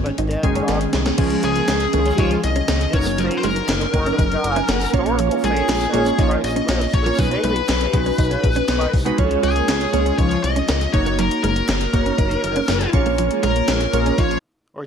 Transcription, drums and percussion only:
0.06 closed hi-hat soft
0.18 closed hi-hat medium
0.31 closed hi-hat soft
0.43 kick medium
0.43 closed hi-hat medium
0.55 closed hi-hat medium
0.68 snare medium
0.68 clap medium
0.68 closed hi-hat medium
0.81 closed hi-hat soft
0.93 snare medium
0.93 closed hi-hat medium
1.06 snare medium
1.06 closed hi-hat soft
1.18 kick loud
1.18 closed hi-hat loud
1.18 crash loud
1.30 closed hi-hat medium
1.43 closed hi-hat medium
1.56 closed hi-hat soft
1.68 snare loud
1.68 clap loud
1.68 closed hi-hat medium
1.68 tambourine medium
1.80 closed hi-hat medium
1.93 closed hi-hat medium
2.06 closed hi-hat soft
2.18 kick loud
2.18 closed hi-hat medium
2.31 closed hi-hat soft
2.44 closed hi-hat medium
2.56 closed hi-hat medium
2.68 snare loud
2.68 clap medium
2.68 closed hi-hat medium
2.68 tambourine medium
2.81 closed hi-hat soft
2.93 kick loud
2.93 closed hi-hat medium
3.06 closed hi-hat soft
3.18 closed hi-hat loud
3.31 closed hi-hat medium
3.43 closed hi-hat medium
3.56 closed hi-hat soft
3.68 snare loud
3.68 clap loud
3.68 closed hi-hat medium
3.68 tambourine medium
3.81 closed hi-hat medium
3.94 kick medium
3.94 closed hi-hat medium
4.06 closed hi-hat soft
4.18 kick loud
4.18 closed hi-hat medium
4.32 closed hi-hat soft
4.44 closed hi-hat medium
4.56 closed hi-hat medium
4.68 snare loud
4.68 clap medium
4.68 closed hi-hat medium
4.68 tambourine medium
4.81 closed hi-hat medium
4.94 kick loud
4.94 closed hi-hat medium
5.06 closed hi-hat medium
5.19 closed hi-hat loud
5.31 closed hi-hat medium
5.44 closed hi-hat medium
5.57 closed hi-hat soft
5.69 snare loud
5.69 clap loud
5.69 closed hi-hat medium
5.69 tambourine medium
5.81 closed hi-hat medium
5.94 closed hi-hat medium
6.06 closed hi-hat soft
6.18 kick loud
6.18 closed hi-hat medium
6.31 closed hi-hat soft
6.44 closed hi-hat medium
6.56 closed hi-hat medium
6.69 snare loud
6.69 clap medium
6.69 closed hi-hat medium
6.69 tambourine medium
6.81 closed hi-hat medium
6.93 kick medium
6.93 closed hi-hat medium
7.06 closed hi-hat soft
7.19 kick loud
7.19 closed hi-hat loud
7.31 closed hi-hat medium
7.44 closed hi-hat medium
7.56 closed hi-hat soft
7.69 snare loud
7.69 clap loud
7.69 closed hi-hat medium
7.69 tambourine medium
7.81 closed hi-hat medium
7.93 kick medium
7.93 closed hi-hat medium
8.06 closed hi-hat soft
8.18 kick loud
8.18 closed hi-hat medium
8.31 closed hi-hat soft
8.44 kick medium
8.44 closed hi-hat medium
8.56 closed hi-hat medium
8.68 snare loud
8.68 clap medium
8.68 closed hi-hat loud
8.68 tambourine medium
8.81 closed hi-hat soft
8.93 kick medium
8.93 open hi-hat medium
9.06 closed hi-hat soft
9.18 kick loud
9.18 closed hi-hat loud
9.31 closed hi-hat medium
9.43 closed hi-hat medium
9.56 closed hi-hat soft
9.68 snare loud
9.68 clap loud
9.68 closed hi-hat medium
9.68 tambourine medium
9.81 closed hi-hat medium
9.94 closed hi-hat medium
10.06 closed hi-hat soft
10.18 kick medium
10.18 closed hi-hat medium
10.31 closed hi-hat soft
10.44 closed hi-hat medium
10.56 closed hi-hat medium
10.68 snare loud
10.68 clap medium
10.68 closed hi-hat medium
10.68 tambourine medium
10.81 closed hi-hat soft
10.94 kick loud
10.94 closed hi-hat medium
11.06 closed hi-hat medium
11.19 closed hi-hat loud
11.31 closed hi-hat medium
11.44 closed hi-hat medium
11.56 closed hi-hat soft
11.68 snare loud
11.68 clap loud
11.68 closed hi-hat medium
11.68 tambourine medium
11.81 closed hi-hat medium
11.93 kick medium
11.93 closed hi-hat medium
12.06 closed hi-hat soft
12.18 kick medium
12.18 closed hi-hat medium
12.31 closed hi-hat soft
12.44 closed hi-hat medium
12.56 closed hi-hat medium
12.68 snare loud
12.68 clap medium
12.68 closed hi-hat medium
12.68 tambourine medium
12.81 closed hi-hat medium
12.93 kick loud
12.93 closed hi-hat medium
13.06 closed hi-hat soft
13.18 closed hi-hat loud
13.31 closed hi-hat medium
13.43 closed hi-hat medium
13.56 closed hi-hat soft
13.68 snare loud
13.68 clap loud
13.68 closed hi-hat medium
13.68 tambourine medium
13.81 closed hi-hat medium
13.93 closed hi-hat medium
14.06 closed hi-hat soft
14.18 kick loud
14.18 closed hi-hat medium
14.31 closed hi-hat soft

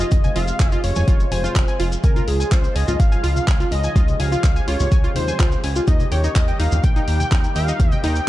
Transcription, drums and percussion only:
0.00 closed hi-hat soft
0.00 maracas medium
0.11 kick loud
0.11 closed hi-hat medium
0.11 low conga loud
0.11 maracas medium
0.24 closed hi-hat soft
0.24 high conga loud
0.24 maracas soft
0.36 open hi-hat loud
0.36 high bongo medium
0.48 closed hi-hat soft
0.48 maracas medium
0.60 kick loud
0.60 clap loud
0.60 closed hi-hat medium
0.60 maracas medium
0.72 closed hi-hat soft
0.72 maracas soft
0.84 open hi-hat loud
0.96 open hi-hat medium
0.96 low conga medium
0.96 maracas medium
1.08 kick loud
1.08 closed hi-hat medium
1.08 maracas medium
1.20 closed hi-hat soft
1.20 maracas soft
1.31 open hi-hat loud
1.31 high conga medium
1.43 closed hi-hat soft
1.43 high bongo medium
1.43 maracas medium
1.56 kick loud
1.56 clap loud
1.56 closed hi-hat medium
1.56 maracas medium
1.68 closed hi-hat soft
1.68 maracas soft
1.80 open hi-hat loud
1.92 closed hi-hat soft
1.92 maracas medium
2.04 kick loud
2.04 closed hi-hat medium
2.04 low conga medium
2.04 maracas medium
2.16 closed hi-hat soft
2.16 high conga medium
2.16 maracas soft
2.27 open hi-hat loud
2.27 high bongo medium
2.40 closed hi-hat soft
2.40 maracas medium
2.52 kick loud
2.52 clap loud
2.52 closed hi-hat medium
2.52 maracas medium
2.64 closed hi-hat soft
2.64 maracas soft
2.76 open hi-hat loud
2.88 closed hi-hat soft
2.88 low conga loud
2.88 maracas medium
3.00 kick loud
3.00 closed hi-hat medium
3.00 maracas medium
3.12 closed hi-hat soft
3.12 maracas soft
3.24 open hi-hat loud
3.36 closed hi-hat soft
3.36 high conga medium
3.36 maracas medium
3.48 kick loud
3.48 clap loud
3.48 open hi-hat medium
3.48 maracas medium
3.60 closed hi-hat soft
3.60 maracas soft
3.71 open hi-hat loud
3.71 high bongo medium
3.84 closed hi-hat soft
3.84 maracas medium
3.95 kick loud
3.95 closed hi-hat medium
3.95 low conga medium
3.95 maracas medium
4.08 closed hi-hat soft
4.08 high conga medium
4.08 maracas soft
4.20 open hi-hat loud
4.20 high bongo medium
4.32 closed hi-hat soft
4.32 maracas medium
4.44 kick loud
4.44 clap loud
4.44 closed hi-hat medium
4.44 maracas medium
4.56 closed hi-hat soft
4.56 maracas soft
4.68 open hi-hat loud
4.80 open hi-hat medium
4.80 low conga medium
4.80 maracas medium
4.92 kick loud
4.92 closed hi-hat medium
4.92 maracas medium
5.04 closed hi-hat soft
5.04 maracas soft
5.15 open hi-hat loud
5.15 high conga medium
5.28 closed hi-hat soft
5.28 high bongo medium
5.28 maracas medium
5.40 kick loud
5.40 clap loud
5.40 closed hi-hat medium
5.40 maracas medium
5.52 closed hi-hat soft
5.52 maracas soft
5.64 open hi-hat loud
5.76 closed hi-hat soft
5.76 maracas medium
5.87 kick loud
5.87 closed hi-hat medium
5.87 low conga medium
5.87 maracas medium
6.00 closed hi-hat soft
6.00 high conga loud
6.00 maracas soft
6.11 open hi-hat loud
6.11 high bongo medium
6.24 closed hi-hat soft
6.24 maracas medium
6.36 kick loud
6.36 clap loud
6.36 closed hi-hat medium
6.36 maracas medium
6.48 closed hi-hat soft
6.48 maracas soft
6.60 open hi-hat loud
6.72 closed hi-hat soft
6.72 low conga medium
6.72 maracas medium
6.84 kick loud
6.84 closed hi-hat medium
6.84 maracas medium
6.96 closed hi-hat soft
6.96 maracas soft
7.08 open hi-hat loud
7.20 closed hi-hat soft
7.20 high conga medium
7.20 maracas medium
7.32 kick loud
7.32 clap loud
7.32 open hi-hat medium
7.32 maracas medium
7.44 closed hi-hat soft
7.44 maracas soft
7.55 open hi-hat loud
7.55 high bongo medium
7.68 closed hi-hat soft
7.68 maracas medium
7.80 kick loud
7.80 closed hi-hat medium
7.80 low conga medium
7.80 maracas medium
7.92 closed hi-hat soft
7.92 high conga medium
7.92 maracas soft
8.03 open hi-hat loud
8.03 high bongo medium
8.16 closed hi-hat soft
8.16 maracas medium

